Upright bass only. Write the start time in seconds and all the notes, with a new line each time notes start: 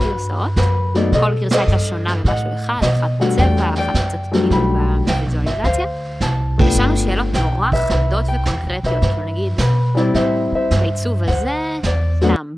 0.00 G2
0.56 F#2
1.12 B2
1.67 G2
2.24 A2
2.81 B2
3.38 E2
3.94 F#2
4.50 B1
5.07 C2
5.26 B1
5.44 G1
5.64 D2
6.21 C2
6.75 G1
7.33 B1
7.90 C2
8.46 E2
8.64 C2
8.83 B1
9.02 G2
9.58 B2
10.14 A2
10.52 muted upright bass stroke
10.71 G2
11.27 D2
11.84 E2